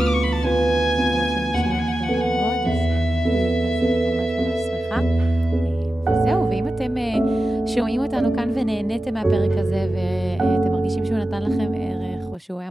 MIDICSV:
0, 0, Header, 1, 3, 480
1, 0, Start_track
1, 0, Key_signature, 3, "major"
1, 0, Tempo, 1086957
1, 674, Tempo, 1140684
1, 1153, Time_signature, 3, 2, 24, 8
1, 2594, Tempo, 1058201
1, 4034, Tempo, 1162791
1, 4514, Tempo, 1025641
1, 5412, End_track
2, 0, Start_track
2, 0, Title_t, "Violin"
2, 0, Program_c, 0, 40
2, 5, Note_on_c, 0, 89, 59
2, 32, Note_on_c, 0, 86, 53
2, 38, Note_off_c, 0, 89, 0
2, 60, Note_on_c, 0, 85, 53
2, 66, Note_off_c, 0, 86, 0
2, 103, Note_on_c, 0, 83, 50
2, 110, Note_off_c, 0, 85, 0
2, 144, Note_on_c, 0, 81, 57
2, 151, Note_off_c, 0, 83, 0
2, 199, Note_on_c, 0, 80, 74
2, 206, Note_off_c, 0, 81, 0
2, 681, Note_on_c, 0, 78, 48
2, 688, Note_off_c, 0, 80, 0
2, 719, Note_on_c, 0, 80, 51
2, 725, Note_off_c, 0, 78, 0
2, 750, Note_on_c, 0, 78, 53
2, 756, Note_off_c, 0, 80, 0
2, 786, Note_on_c, 0, 80, 52
2, 792, Note_off_c, 0, 78, 0
2, 823, Note_on_c, 0, 78, 52
2, 830, Note_off_c, 0, 80, 0
2, 840, Note_on_c, 0, 80, 52
2, 846, Note_off_c, 0, 78, 0
2, 887, Note_on_c, 0, 78, 50
2, 893, Note_off_c, 0, 80, 0
2, 930, Note_on_c, 0, 80, 49
2, 936, Note_off_c, 0, 78, 0
2, 957, Note_on_c, 0, 78, 59
2, 963, Note_off_c, 0, 80, 0
2, 1150, Note_on_c, 0, 76, 57
2, 1156, Note_off_c, 0, 78, 0
2, 2354, Note_off_c, 0, 76, 0
2, 5412, End_track
3, 0, Start_track
3, 0, Title_t, "Grand piano"
3, 0, Program_c, 1, 0
3, 0, Control_c, 1, 64, 127
3, 0, Note_on_c, 1, 38, 51
3, 0, Note_on_c, 1, 59, 42
3, 0, Note_on_c, 1, 65, 38
3, 0, Note_on_c, 1, 71, 45
3, 173, Note_off_c, 1, 59, 0
3, 174, Note_off_c, 1, 65, 0
3, 176, Note_off_c, 1, 71, 0
3, 192, Note_on_c, 1, 59, 40
3, 194, Note_on_c, 1, 65, 41
3, 197, Note_on_c, 1, 71, 47
3, 414, Note_off_c, 1, 59, 0
3, 415, Note_off_c, 1, 65, 0
3, 417, Note_off_c, 1, 71, 0
3, 432, Note_on_c, 1, 59, 37
3, 434, Note_on_c, 1, 65, 36
3, 437, Note_on_c, 1, 71, 38
3, 657, Note_off_c, 1, 59, 0
3, 658, Note_off_c, 1, 65, 0
3, 660, Note_off_c, 1, 71, 0
3, 679, Note_on_c, 1, 39, 52
3, 682, Control_c, 1, 64, 0
3, 685, Note_off_c, 1, 38, 0
3, 747, Control_c, 1, 64, 127
3, 905, Note_off_c, 1, 39, 0
3, 909, Note_on_c, 1, 59, 32
3, 911, Note_on_c, 1, 69, 34
3, 911, Note_on_c, 1, 71, 38
3, 1136, Note_off_c, 1, 59, 0
3, 1137, Note_off_c, 1, 69, 0
3, 1137, Note_off_c, 1, 71, 0
3, 1152, Note_on_c, 1, 40, 42
3, 1162, Control_c, 1, 64, 0
3, 1242, Control_c, 1, 64, 127
3, 1390, Note_off_c, 1, 40, 0
3, 1400, Note_on_c, 1, 59, 36
3, 1401, Note_on_c, 1, 69, 37
3, 1404, Note_on_c, 1, 71, 37
3, 1625, Note_off_c, 1, 59, 0
3, 1625, Note_off_c, 1, 69, 0
3, 1626, Note_off_c, 1, 71, 0
3, 1635, Note_on_c, 1, 59, 36
3, 1641, Note_on_c, 1, 69, 34
3, 1643, Note_on_c, 1, 71, 39
3, 1860, Note_off_c, 1, 59, 0
3, 1863, Note_off_c, 1, 69, 0
3, 1864, Note_off_c, 1, 71, 0
3, 1879, Note_on_c, 1, 59, 31
3, 1880, Note_on_c, 1, 69, 30
3, 1882, Note_on_c, 1, 71, 32
3, 2099, Note_off_c, 1, 59, 0
3, 2099, Note_off_c, 1, 69, 0
3, 2100, Note_off_c, 1, 71, 0
3, 2118, Note_on_c, 1, 40, 44
3, 2125, Control_c, 1, 64, 0
3, 2207, Control_c, 1, 64, 127
3, 2349, Note_off_c, 1, 40, 0
3, 2355, Note_on_c, 1, 68, 31
3, 2357, Note_on_c, 1, 59, 30
3, 2359, Note_on_c, 1, 71, 36
3, 2575, Note_off_c, 1, 68, 0
3, 2576, Note_off_c, 1, 59, 0
3, 2578, Note_off_c, 1, 71, 0
3, 2584, Note_on_c, 1, 78, 65
3, 2588, Note_on_c, 1, 73, 51
3, 2589, Note_on_c, 1, 69, 52
3, 2591, Note_on_c, 1, 33, 42
3, 2601, Control_c, 1, 64, 0
3, 2667, Control_c, 1, 64, 127
3, 3059, Note_off_c, 1, 73, 0
3, 3060, Note_off_c, 1, 69, 0
3, 3064, Note_off_c, 1, 33, 0
3, 3069, Note_on_c, 1, 76, 56
3, 3073, Note_on_c, 1, 73, 45
3, 3075, Note_off_c, 1, 78, 0
3, 3075, Note_on_c, 1, 69, 42
3, 3077, Note_on_c, 1, 57, 35
3, 3078, Note_on_c, 1, 61, 39
3, 3527, Note_off_c, 1, 73, 0
3, 3528, Note_off_c, 1, 69, 0
3, 3529, Note_off_c, 1, 57, 0
3, 3530, Note_off_c, 1, 61, 0
3, 3534, Note_on_c, 1, 74, 64
3, 3543, Note_on_c, 1, 61, 37
3, 3544, Note_off_c, 1, 76, 0
3, 3544, Note_on_c, 1, 57, 34
3, 4010, Note_off_c, 1, 57, 0
3, 4010, Note_off_c, 1, 61, 0
3, 4019, Note_on_c, 1, 73, 59
3, 4024, Note_off_c, 1, 74, 0
3, 4025, Note_on_c, 1, 66, 45
3, 4025, Note_on_c, 1, 69, 46
3, 4027, Note_on_c, 1, 30, 43
3, 4039, Control_c, 1, 64, 0
3, 4123, Control_c, 1, 64, 127
3, 4492, Note_off_c, 1, 66, 0
3, 4492, Note_off_c, 1, 69, 0
3, 4495, Note_off_c, 1, 30, 0
3, 4500, Note_off_c, 1, 73, 0
3, 4501, Note_on_c, 1, 78, 60
3, 4506, Note_on_c, 1, 69, 49
3, 4507, Note_on_c, 1, 57, 35
3, 4507, Note_on_c, 1, 73, 49
3, 4511, Note_on_c, 1, 61, 41
3, 4980, Note_off_c, 1, 57, 0
3, 4982, Note_off_c, 1, 61, 0
3, 5000, Note_on_c, 1, 57, 33
3, 5003, Note_on_c, 1, 61, 36
3, 5215, Note_off_c, 1, 69, 0
3, 5215, Note_off_c, 1, 73, 0
3, 5231, Note_off_c, 1, 78, 0
3, 5412, Note_off_c, 1, 57, 0
3, 5412, Note_off_c, 1, 61, 0
3, 5412, End_track
0, 0, End_of_file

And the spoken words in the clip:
אה, ובאופן אישי הוא נגע לי מאוד, אז, Mm. אז אני ממש ממש שמחה. וזהו, ואם אתם שומעים אותנו כאן ונהניתם מהפרק הזה, ואתם מרגישים שהוא נתן לכם ערך, או שהוא היה